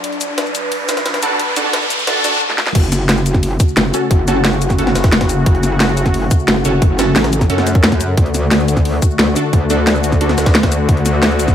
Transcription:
Already playing: F#3 D4 F#4 A4, riser
0.04 B4, closed hi-hat
0.12 closed hi-hat
0.21 closed hi-hat, shaker
0.38 snare, closed hi-hat
0.46 shaker
0.55 closed hi-hat, shaker
0.72 closed hi-hat, open hi-hat
0.89 snare, closed hi-hat, shaker
0.97 snare, closed hi-hat, shaker
1.06 snare, closed hi-hat
1.14 snare, closed hi-hat
1.23 D4 F#4 A4, closed hi-hat, shaker
1.39 closed hi-hat
1.56 D4 F#4 A4, closed hi-hat, shaker
1.73 snare, closed hi-hat
1.82 shaker
1.90 closed hi-hat, shaker
1.99 shaker
2.07 D4 F#4 A4, snare, closed hi-hat
2.24 D4 F#4 A4, closed hi-hat, shaker
2.33 shaker
2.50 snare
2.58 snare
2.67 snare
2.75 F#1 C#3 A3 F#4, kick, closed hi-hat, crash
2.84 closed hi-hat
2.92 snare, closed hi-hat, shaker
3.09 snare, closed hi-hat
3.17 shaker
3.26 closed hi-hat, shaker
3.34 kick, snare, shaker
3.43 closed hi-hat, open hi-hat
3.60 kick, closed hi-hat, shaker
3.68 shaker
3.77 F#1, snare, closed hi-hat
3.94 C#4 F#4 A4, closed hi-hat, shaker
4.11 F#1, kick, closed hi-hat
4.28 C#4 F#4 A4, snare, closed hi-hat, shaker
4.45 snare, closed hi-hat
4.53 shaker
4.62 closed hi-hat, shaker
4.70 kick, snare, shaker
4.79 C#4 F#4 A4, closed hi-hat
4.87 snare
4.95 F#1, snare, closed hi-hat, shaker
5.04 kick, snare, closed hi-hat, shaker
5.12 snare, closed hi-hat
5.21 kick, snare, closed hi-hat
5.29 closed hi-hat, shaker
5.46 F#1, kick, closed hi-hat
5.55 closed hi-hat
5.63 snare, closed hi-hat, shaker
5.80 snare, closed hi-hat
5.89 shaker
5.97 closed hi-hat, shaker
6.06 kick, snare, shaker
6.14 closed hi-hat, open hi-hat
6.31 kick, closed hi-hat, shaker
6.40 shaker
6.48 F#1, snare, closed hi-hat
6.65 F#1 C#4 F#4 A4, closed hi-hat, shaker
6.82 F#1, kick, closed hi-hat
6.99 C#4 F#4 A4, snare, closed hi-hat, shaker
7.16 A1, snare, closed hi-hat
7.24 snare, closed hi-hat, shaker
7.33 closed hi-hat, shaker
7.41 kick, snare, closed hi-hat, shaker
7.50 F#2 C#4 F#4 A4, closed hi-hat
7.58 snare
7.67 snare, closed hi-hat, shaker
7.75 kick, shaker
7.84 snare, closed hi-hat
7.92 kick, snare
8.01 closed hi-hat, shaker
8.17 D2 D3 F#4, kick, closed hi-hat
8.26 closed hi-hat
8.34 snare, closed hi-hat, shaker
8.51 snare, closed hi-hat
8.60 shaker
8.68 closed hi-hat, shaker
8.77 kick, snare, shaker
8.85 closed hi-hat, open hi-hat
9.02 kick, closed hi-hat, shaker
9.11 shaker
9.19 D2, snare, closed hi-hat
9.36 D4 F#4 A4, closed hi-hat, shaker
9.53 D2, kick, closed hi-hat
9.70 D4 F#4 A4, snare, closed hi-hat, shaker
9.87 snare, closed hi-hat
9.95 shaker
10.04 closed hi-hat, shaker
10.12 kick, snare, shaker
10.21 D4 F#4 A4, closed hi-hat
10.29 snare
10.38 D2, snare, closed hi-hat, shaker
10.46 kick, snare, closed hi-hat, shaker
10.55 snare, closed hi-hat
10.63 kick, snare, closed hi-hat
10.72 closed hi-hat, shaker
10.89 D2, kick, closed hi-hat
10.97 closed hi-hat
11.06 snare, closed hi-hat, shaker
11.23 snare, closed hi-hat
11.31 shaker
11.39 closed hi-hat, shaker
11.48 kick, snare, shaker

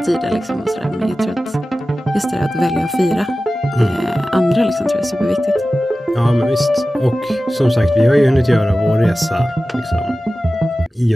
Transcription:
Already playing: F5
0.14 C4
0.32 A3
0.49 C4
0.67 A4
0.84 D3
1.02 A3
1.19 A3
1.37 C4
1.54 D3
1.72 C4
1.89 D3
2.06 D3 G5
2.24 C4
2.41 D3
2.59 C4
2.76 D4
2.94 C4
3.11 A3
3.28 C4
3.46 A4 F5
3.63 D3
3.81 A4
3.98 F4
4.16 D3 E5
4.33 C4
4.51 D3
4.68 C4
4.86 D4 D5
5.03 C4
5.21 A3
5.38 C4
5.48 D5
5.55 A4 C5
5.73 D3
5.90 A4
6.08 F4
6.25 D3 D5
6.42 C4
6.60 D3
6.78 C4
6.95 D4 C5
7.12 C4
7.30 A3
7.47 C4
7.65 C4 D5
7.82 F2
8.00 C4
8.17 A3
8.28 F5
8.34 F2 E5
8.52 E3
8.69 F2
8.87 E3
9.04 F3 F5
9.22 E3
9.39 C3
9.57 E3
9.74 C4 F5
9.92 F2
10.09 C4
10.26 A3
10.44 F2 E5
10.61 E3
10.79 F2

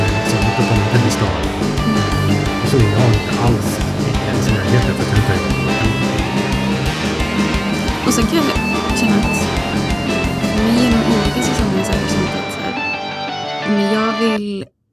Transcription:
Already playing: A5
0.05 A1 A2 E3 A3, kick, crash
0.26 snare
0.40 G2 G3 D4 G4, kick, crash
0.60 snare
0.73 A1 A2 E3 A3, kick, crash
0.91 B1 B2 F#3 B3, snare
1.09 D2 D3 A3 D4, snare
1.27 floor tom
1.43 G1 G2 D3 G3, kick, open hi-hat
1.60 G1 G2 D3, snare
1.76 G1 G2 D3 D5, kick, open hi-hat
1.94 G1 G2 D3 G3, snare
2.11 G1 G2 D3, kick, open hi-hat
2.29 G1 G2 D3 F5, snare
2.45 G1 G2 D3 G3 D5, kick, open hi-hat
2.63 G2 D3 G4, snare
2.79 G1 G2 D3 F4, kick, open hi-hat
2.96 G2 D3 G3 D4, snare
3.13 G1 G2 D3, kick, open hi-hat
3.29 G1 G2 D3 G3, snare
3.46 F2 G2 D3, kick, open hi-hat
3.63 D2 G2 D3, snare
3.80 G1 G2 D3, kick, open hi-hat
3.96 G1 G2 D3, snare
4.13 C2 C3 G3 C4, kick, open hi-hat
4.31 C2 C3 G3, snare
4.47 C2 C3 G3 D5, kick, open hi-hat
4.64 C2 C3 G3 C4, snare
4.81 C2 C3 G3, kick, open hi-hat
4.97 C2 C3 G3 G5, snare
5.15 C2 C3 G3 C4 D5, kick, open hi-hat
5.33 C3 G3 G4, snare
5.49 C2 C3 G3 G4, kick, open hi-hat
5.66 C3 G3 C4 E4, snare
5.83 C2 C3 G3, kick, open hi-hat
6.01 C2 C3 G3 C4, snare
6.18 A2 C3 G3 D5 A#5, kick, open hi-hat
6.34 G2 C3 G3 D5 A#5, snare
6.51 C2 C3 G3 D5 A#5, kick, open hi-hat
6.68 D2 C3 G3 A#4 G5, snare
6.85 D#2 D#3 G3 A#3 D#4 A#4 G5, kick, crash
7.03 D#2 D#3 G3 A#3 A#4 G5, snare
7.19 D#2 D#3 G3 A#3 C5 F5, kick, open hi-hat
7.36 D#2 D#3 G3 A#3 D#4 C5 F5, snare
7.52 D#2 D#3 G3 A#3 C5 F5, kick, open hi-hat
7.69 D#2 D#3 G3 A#3 G5, snare
7.87 D#2 D#3 G3 A#3 D#4, kick, open hi-hat
8.03 D#3 G3 A#3 D6, snare
8.21 D#2 D#3 G3 A#3, kick, open hi-hat
8.37 D#3 G3 A#3 D#4 D6, snare
8.41 A#3
8.55 D#2 D#3 G3 A#3 A5, kick, open hi-hat
8.71 D#2 D#3 G3 A#3 D#4 D6, snare
8.88 C3 D#3 G3 A#3 A5, kick, open hi-hat
9.05 A#2 D#3 G3 A#3 G5, snare
9.21 D#2 D#3 G3 A#3 A5, kick, open hi-hat
9.38 F1 F2 C3 F3 A3 C4 G5, snare
9.53 F1 F2 C3 F3 A3 C4 F5, kick, open hi-hat
9.71 F1 F2 C3 F3 A3 G5
9.76 snare
9.88 F1 F2 C3 F3 A3 F5, kick, open hi-hat
10.06 F1 F2 C3 F3 A3 C4 E5, snare
10.23 F1 F2 C3 F3 A3 F5, kick, open hi-hat
10.40 F1 F2 C3 F3 A3 E5, snare
10.57 F1 F2 C3 F3 A3 C4 D5, kick, open hi-hat
10.74 F2 C3 F3 A3 E5, snare
10.91 D2 D3 A3 D4 F#5, kick, open hi-hat
11.08 D3 A3 D4, snare
11.24 D2 D3 A3, kick, open hi-hat
11.41 D2 D3 A3 D4, snare
11.57 C3 D3 A3, kick, snare
11.74 A2 D3 A3 E5
11.91 D2 D3 A3 D5, kick, snare
12.08 F#1 D3 A3, snare
12.25 G2 D3 G3 G5
12.41 G2 D3 G3
12.58 G2 D3 G3
12.77 G2 D3 G3 A5
12.94 G2 D3 G3 G5
13.10 G2 D3 G3 G5
13.28 G2 D3 G3 F#5
13.44 D3 A3 D4
13.60 D3 A3 D4 D5
13.76 D3 A3 D4
13.94 D3 A3 D4 D5
14.11 D3 A3 D4
14.27 D3 A3 D4 D5

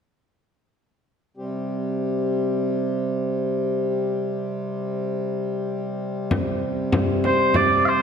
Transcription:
1.37 C3 G3
6.31 C3 G3, frame drum
6.92 frame drum
7.24 C5, frame drum
7.54 D5, frame drum
7.85 C5 F5

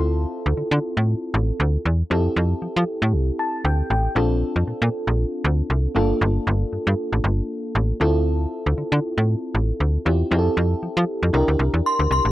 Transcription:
Already playing: D2 C4 E4 F4 A4
0.46 D2
0.57 D3
0.71 D3
0.97 A2
1.34 A1
1.60 D2
1.85 E2
2.10 F2 C4 E4 G4 A4
2.36 F2
2.62 F3
2.76 F3
3.02 A2
3.13 C2
3.39 A5
3.65 D2 G5
3.90 A1 G5
4.15 A#1 C4 D4 F4 A4
4.56 F2
4.67 A#2
4.82 A#2
5.07 A#1
5.44 D2
5.70 C2
5.95 G1 A#3 D4 F4 A4
6.21 G1
6.47 G1
6.73 G2
6.87 G2
7.13 A1
7.24 G1
7.75 A1
8.00 D2 C4 E4 F4 A4
8.66 D2
8.78 D3
8.92 D3
9.18 A2
9.55 A1
9.80 D2
10.05 E2 C4 E4 F4 G4
10.31 F2 C4 E4 G4 G#4
10.39 A4
10.57 F2
10.83 F3
10.97 F3
11.23 F2
11.33 C2 D4 E4 G4 A#4
11.48 D2
11.59 C2
11.74 E2
11.86 C6
11.99 D2
12.11 C2 C6
12.25 A1

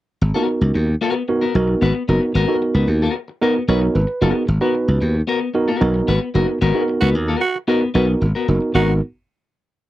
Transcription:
0.21 G#1, muted clean electric guitar stroke
0.34 B3 D#4 F#4 A#4
0.48 muted clean electric guitar stroke
0.61 C#2, muted clean electric guitar stroke
0.74 D#2, muted clean electric guitar stroke
0.87 muted clean electric guitar stroke
1.01 B3 F#4 A#4
1.15 muted clean electric guitar stroke
1.28 B3 D#4 F#4 A#4, muted clean electric guitar stroke
1.41 B3 F#4 A#4
1.54 B1 B3 D#4 F#4 A#4, muted clean electric guitar stroke
1.68 muted clean electric guitar stroke
1.81 G#1 B3 F#4 B4
1.95 muted clean electric guitar stroke
2.08 F#1 B3 D#4 F#4 A#4
2.22 muted clean electric guitar stroke
2.35 G#1 B3 F#4 A#4
2.48 B3 D#4 F#4 A4
2.55 A#4
2.62 muted clean electric guitar stroke
2.75 C#2 B3 F#4 B4
2.88 D#2, muted clean electric guitar stroke
3.02 B3 F#4 A#4
3.15 muted clean electric guitar stroke
3.28 muted clean electric guitar stroke
3.41 B3 D#4 F#4 A#4
3.55 muted clean electric guitar stroke
3.68 B1 B3 D#4 F#4 A#4 B4 C#5
3.82 muted clean electric guitar stroke
3.95 G#1 B4
4.07 muted clean electric guitar stroke
4.21 F#1 B3 D#4 F#4 G#4 A#4
4.34 muted clean electric guitar stroke
4.47 G#1, muted clean electric guitar stroke
4.61 B3 D#4 F#4 A#4 B4
4.75 muted clean electric guitar stroke
4.88 C#2, muted clean electric guitar stroke
5.01 D#2, muted clean electric guitar stroke
5.14 muted clean electric guitar stroke
5.27 B3 F#4 A#4
5.41 muted clean electric guitar stroke
5.54 B3 D#4 F#4 A#4, muted clean electric guitar stroke
5.68 B3 F#4 A#4
5.81 B1 B3 D#4 F#4 A#4, muted clean electric guitar stroke
5.94 muted clean electric guitar stroke
6.07 G#1 B3 F#4 B4
6.21 muted clean electric guitar stroke
6.34 F#1 B3 D#4 F#4 A#4
6.48 muted clean electric guitar stroke
6.61 G#1 B3 F#4 A#4
6.74 B3 D#4 F#4 G#4
6.81 A#4
6.88 muted clean electric guitar stroke
7.01 C#2 B3 F#4 B4
7.15 D#2, muted clean electric guitar stroke
7.28 B3 F#4 A#4
7.41 F#4, muted clean electric guitar stroke
7.55 muted clean electric guitar stroke
7.68 B3 D#4 F#4 A#4
7.81 muted clean electric guitar stroke
7.94 B1 B3 D#4 F#4 A#4 B4
8.07 muted clean electric guitar stroke
8.21 G#1, muted clean electric guitar stroke
8.35 B3 F#4 A#4
8.48 F#1 B3 D#4 F#4 A#4, muted clean electric guitar stroke
8.61 muted clean electric guitar stroke
8.74 G#1 B3 D#4 F#4 A#4

